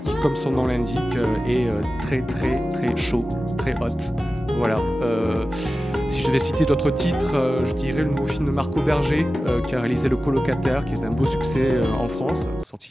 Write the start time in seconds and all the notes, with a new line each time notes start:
0.05 D#2 D#3 F#3 C#4 F4 F#4 A#4 F5, kick, shaker
0.23 low woodblock
0.36 shaker
0.50 D#2 D#3 C#4 F4, shaker
0.55 F#4
0.65 kick, shaker
0.83 shaker
0.94 A#1 F#4, shaker
1.11 low woodblock, shaker
1.24 D#4, kick, cross-stick, shaker
1.54 C#4, shaker
1.70 D#2, shaker
1.83 D#4, kick, shaker
2.00 low woodblock, shaker
2.12 A#1, shaker
2.28 A#1, high bongo, shaker
2.41 D#2 D#3 F#3 C#4 F4, kick, shaker
2.71 shaker
2.86 D#2 D#3 C#4 F4, low woodblock, shaker
2.91 F#3
3.01 kick, shaker
3.18 shaker
3.30 A#1, shaker
3.47 shaker
3.59 kick, cross-stick, shaker
3.76 D#2, low woodblock
3.89 shaker
4.06 A#1, shaker
4.18 F#4, kick, shaker
4.36 shaker
4.47 C#2 G#4, shaker
4.64 high bongo, low woodblock, shaker
4.76 F2 F3 C4 D#4 G#4 A#4, kick, shaker
5.07 shaker
5.20 F2 F3 C4 D#4, shaker
5.26 G#4
5.36 kick, shaker
5.52 low woodblock, shaker
5.65 C2 F#4, shaker
5.83 shaker
5.94 G#4, kick, cross-stick, shaker
6.24 A#4, shaker
6.41 F2, low woodblock, shaker
6.53 C5, kick, shaker
6.71 shaker
6.83 C2, shaker
7.00 C2, high bongo, shaker
7.11 F2 F3 C4 D#4 G#4, kick, shaker
7.29 low woodblock, shaker
7.42 shaker
7.56 F2 F3 C4 D#4, shaker
7.61 C5
7.71 kick, shaker
7.89 shaker
8.00 C2, shaker
8.17 low woodblock, shaker
8.30 kick, cross-stick, shaker
8.47 F2, shaker
8.59 high bongo, shaker
8.75 C2 F3 C4 D#4 G#4, shaker
8.89 A#4, kick, shaker
9.05 C2, low woodblock, shaker
9.18 F2 C5, shaker
9.35 high bongo, shaker
9.46 D#2 D#3 F#3 C#4 F4 F#4 C#5 F5, kick, shaker
9.64 low woodblock
9.77 shaker
9.92 D#2 D#3 C#4 F4, shaker
9.97 F#4
10.06 kick, shaker
10.24 shaker
10.36 A#1 A#4, shaker
10.53 low woodblock, shaker
10.65 F#4, kick, cross-stick, shaker
10.95 shaker
11.11 D#2, shaker
11.24 A#4, kick, shaker
11.41 low woodblock, shaker
11.53 A#1 C5, shaker
11.70 A#1, high bongo, shaker
11.81 D#2 D#3 C#4 D#4 F4 F#4 C#5, kick, shaker
12.13 shaker
12.26 D#2 D#3 C#4 F4, low woodblock, shaker
12.31 F#4
12.42 kick, shaker
12.59 shaker